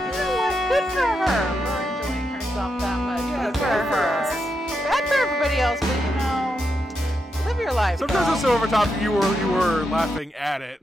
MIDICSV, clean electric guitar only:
0, 0, Header, 1, 2, 480
1, 0, Start_track
1, 0, Tempo, 758534
1, 801, Time_signature, 6, 3, 24, 8
1, 6444, End_track
2, 0, Start_track
2, 0, Title_t, "Clean electric guitar"
2, 0, Program_c, 0, 27
2, 0, Note_on_c, 0, 52, 73
2, 0, Note_on_c, 0, 57, 77
2, 0, Note_on_c, 0, 61, 79
2, 0, Note_on_c, 0, 64, 74
2, 66, Note_off_c, 0, 64, 0
2, 74, Note_on_c, 0, 64, 70
2, 79, Note_off_c, 0, 61, 0
2, 87, Note_on_c, 0, 61, 61
2, 91, Note_off_c, 0, 57, 0
2, 98, Note_on_c, 0, 57, 57
2, 306, Note_off_c, 0, 52, 0
2, 313, Note_off_c, 0, 57, 0
2, 313, Note_on_c, 0, 52, 67
2, 319, Note_off_c, 0, 61, 0
2, 321, Note_on_c, 0, 57, 77
2, 327, Note_on_c, 0, 61, 72
2, 328, Note_off_c, 0, 64, 0
2, 335, Note_on_c, 0, 64, 76
2, 546, Note_off_c, 0, 64, 0
2, 553, Note_on_c, 0, 64, 64
2, 558, Note_off_c, 0, 61, 0
2, 565, Note_on_c, 0, 61, 59
2, 567, Note_off_c, 0, 57, 0
2, 574, Note_on_c, 0, 57, 55
2, 783, Note_off_c, 0, 52, 0
2, 783, Note_off_c, 0, 64, 0
2, 789, Note_off_c, 0, 61, 0
2, 793, Note_off_c, 0, 57, 0
2, 795, Note_on_c, 0, 47, 90
2, 805, Note_on_c, 0, 54, 96
2, 810, Note_on_c, 0, 59, 99
2, 817, Note_on_c, 0, 62, 100
2, 1034, Note_off_c, 0, 62, 0
2, 1037, Note_on_c, 0, 62, 70
2, 1050, Note_off_c, 0, 54, 0
2, 1057, Note_on_c, 0, 54, 57
2, 1278, Note_off_c, 0, 47, 0
2, 1279, Note_off_c, 0, 54, 0
2, 1287, Note_on_c, 0, 54, 77
2, 1296, Note_off_c, 0, 62, 0
2, 1299, Note_on_c, 0, 62, 91
2, 1514, Note_off_c, 0, 62, 0
2, 1516, Note_on_c, 0, 62, 64
2, 1526, Note_off_c, 0, 59, 0
2, 1528, Note_on_c, 0, 59, 60
2, 1529, Note_off_c, 0, 54, 0
2, 1537, Note_on_c, 0, 54, 51
2, 1756, Note_on_c, 0, 47, 73
2, 1757, Note_off_c, 0, 54, 0
2, 1764, Note_off_c, 0, 59, 0
2, 1765, Note_on_c, 0, 54, 76
2, 1771, Note_on_c, 0, 59, 77
2, 1775, Note_off_c, 0, 62, 0
2, 1777, Note_on_c, 0, 62, 80
2, 1995, Note_off_c, 0, 62, 0
2, 1997, Note_on_c, 0, 62, 74
2, 2003, Note_off_c, 0, 59, 0
2, 2010, Note_on_c, 0, 59, 62
2, 2012, Note_off_c, 0, 54, 0
2, 2020, Note_on_c, 0, 54, 55
2, 2225, Note_off_c, 0, 47, 0
2, 2232, Note_off_c, 0, 59, 0
2, 2236, Note_off_c, 0, 54, 0
2, 2240, Note_on_c, 0, 43, 87
2, 2246, Note_on_c, 0, 50, 97
2, 2253, Note_on_c, 0, 55, 91
2, 2257, Note_on_c, 0, 59, 97
2, 2260, Note_off_c, 0, 62, 0
2, 2262, Note_on_c, 0, 62, 104
2, 2483, Note_off_c, 0, 62, 0
2, 2486, Note_on_c, 0, 62, 67
2, 2490, Note_off_c, 0, 59, 0
2, 2498, Note_on_c, 0, 59, 65
2, 2504, Note_off_c, 0, 55, 0
2, 2506, Note_on_c, 0, 55, 57
2, 2721, Note_off_c, 0, 43, 0
2, 2721, Note_off_c, 0, 50, 0
2, 2729, Note_on_c, 0, 50, 70
2, 2735, Note_off_c, 0, 55, 0
2, 2735, Note_off_c, 0, 59, 0
2, 2738, Note_on_c, 0, 55, 72
2, 2743, Note_on_c, 0, 59, 72
2, 2748, Note_off_c, 0, 62, 0
2, 2750, Note_on_c, 0, 62, 79
2, 2962, Note_off_c, 0, 62, 0
2, 2964, Note_on_c, 0, 62, 62
2, 2970, Note_off_c, 0, 59, 0
2, 2978, Note_on_c, 0, 59, 65
2, 2979, Note_off_c, 0, 55, 0
2, 2986, Note_on_c, 0, 55, 59
2, 3206, Note_off_c, 0, 50, 0
2, 3207, Note_off_c, 0, 55, 0
2, 3212, Note_off_c, 0, 59, 0
2, 3214, Note_on_c, 0, 55, 75
2, 3219, Note_on_c, 0, 59, 76
2, 3221, Note_off_c, 0, 62, 0
2, 3224, Note_on_c, 0, 62, 85
2, 3440, Note_off_c, 0, 62, 0
2, 3443, Note_on_c, 0, 62, 73
2, 3447, Note_off_c, 0, 59, 0
2, 3454, Note_on_c, 0, 59, 62
2, 3458, Note_off_c, 0, 55, 0
2, 3465, Note_on_c, 0, 55, 61
2, 3674, Note_off_c, 0, 59, 0
2, 3679, Note_off_c, 0, 55, 0
2, 3685, Note_on_c, 0, 50, 90
2, 3697, Note_on_c, 0, 57, 90
2, 3703, Note_on_c, 0, 60, 104
2, 3707, Note_off_c, 0, 62, 0
2, 3709, Note_on_c, 0, 67, 105
2, 3916, Note_off_c, 0, 67, 0
2, 3923, Note_on_c, 0, 67, 76
2, 3930, Note_off_c, 0, 60, 0
2, 3937, Note_on_c, 0, 60, 72
2, 3938, Note_off_c, 0, 57, 0
2, 3946, Note_on_c, 0, 57, 61
2, 4157, Note_off_c, 0, 50, 0
2, 4165, Note_on_c, 0, 50, 70
2, 4166, Note_off_c, 0, 57, 0
2, 4171, Note_off_c, 0, 60, 0
2, 4173, Note_on_c, 0, 57, 74
2, 4179, Note_off_c, 0, 67, 0
2, 4179, Note_on_c, 0, 60, 84
2, 4187, Note_on_c, 0, 67, 75
2, 4396, Note_off_c, 0, 67, 0
2, 4404, Note_on_c, 0, 67, 72
2, 4408, Note_off_c, 0, 60, 0
2, 4415, Note_off_c, 0, 57, 0
2, 4415, Note_on_c, 0, 60, 61
2, 4422, Note_on_c, 0, 57, 58
2, 4630, Note_off_c, 0, 50, 0
2, 4637, Note_off_c, 0, 57, 0
2, 4638, Note_on_c, 0, 50, 77
2, 4644, Note_on_c, 0, 57, 78
2, 4645, Note_off_c, 0, 60, 0
2, 4651, Note_off_c, 0, 67, 0
2, 4652, Note_on_c, 0, 60, 85
2, 4659, Note_on_c, 0, 67, 83
2, 4867, Note_off_c, 0, 67, 0
2, 4875, Note_on_c, 0, 67, 73
2, 4878, Note_off_c, 0, 60, 0
2, 4886, Note_on_c, 0, 60, 63
2, 4891, Note_off_c, 0, 57, 0
2, 4899, Note_on_c, 0, 57, 60
2, 5104, Note_off_c, 0, 67, 0
2, 5106, Note_off_c, 0, 50, 0
2, 5110, Note_off_c, 0, 60, 0
2, 5116, Note_off_c, 0, 57, 0
2, 5119, Note_on_c, 0, 50, 82
2, 5123, Note_on_c, 0, 57, 88
2, 5126, Note_on_c, 0, 62, 87
2, 5128, Note_on_c, 0, 64, 92
2, 5356, Note_off_c, 0, 64, 0
2, 5358, Note_off_c, 0, 62, 0
2, 5359, Note_off_c, 0, 57, 0
2, 5361, Note_off_c, 0, 50, 0
2, 5363, Note_on_c, 0, 64, 80
2, 5366, Note_on_c, 0, 62, 70
2, 5367, Note_on_c, 0, 57, 68
2, 5373, Note_on_c, 0, 50, 64
2, 5588, Note_off_c, 0, 50, 0
2, 5593, Note_off_c, 0, 57, 0
2, 5594, Note_off_c, 0, 62, 0
2, 5596, Note_on_c, 0, 50, 69
2, 5598, Note_off_c, 0, 64, 0
2, 5601, Note_on_c, 0, 57, 68
2, 5602, Note_on_c, 0, 62, 74
2, 5605, Note_on_c, 0, 64, 73
2, 5833, Note_off_c, 0, 64, 0
2, 5837, Note_off_c, 0, 57, 0
2, 5839, Note_off_c, 0, 62, 0
2, 5840, Note_off_c, 0, 50, 0
2, 5840, Note_on_c, 0, 64, 81
2, 5845, Note_on_c, 0, 57, 78
2, 5846, Note_on_c, 0, 62, 74
2, 5849, Note_on_c, 0, 50, 68
2, 6154, Note_off_c, 0, 64, 0
2, 6156, Note_off_c, 0, 57, 0
2, 6157, Note_off_c, 0, 62, 0
2, 6158, Note_off_c, 0, 50, 0
2, 6324, Note_on_c, 0, 64, 73
2, 6325, Note_on_c, 0, 62, 69
2, 6328, Note_on_c, 0, 57, 63
2, 6331, Note_on_c, 0, 50, 62
2, 6444, Note_off_c, 0, 50, 0
2, 6444, Note_off_c, 0, 57, 0
2, 6444, Note_off_c, 0, 62, 0
2, 6444, Note_off_c, 0, 64, 0
2, 6444, End_track
0, 0, End_of_file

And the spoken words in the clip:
You know what? Good for her for enjoying herself that much. Yeah, Good for bad for her. us. Bad for everybody else, but you know, live your life. Sometimes girl. it's so over top. You were you were laughing at it.